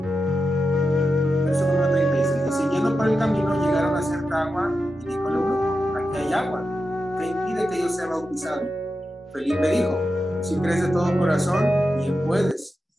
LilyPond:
<<
  \new Staff \with { instrumentName = "Alto flute" } { \time 3/4 \key b \major \tempo 4 = 58 ais'4. cis''4 cis'8 | d'4. eis'8 g'4 | fis'2~ fis'8 r8 | ais'4 fis'4 gis'8 ais'8 | }
  \new Staff \with { instrumentName = "Harp" } { \time 3/4 \key b \major r2. | r2. | r2 <fis' ais' cis''>4 | <gis' b' dis''>4. <ais' cis'' e''>8 <gis' b' dis''>4 | }
  \new Staff \with { instrumentName = "Harp" } { \time 3/4 \key b \major <fis, fis cis' dis' fis'>16 cis16 cis'16 dis'16 fis'16 dis'16 cis'16 dis'16 cis'16 gis16 cis16 gis16 | ais,,16 eis,16 bis16 d'16 eis'16 d'16 bis16 d'16 bis16 gis16 eis,16 gis16 | <b,, fis ais dis'>2. | fis,16 fis16 gis16 fis16 cis16 fis16 cis'16 fis16 cis16 ais16 fis16 ais16 | }
>>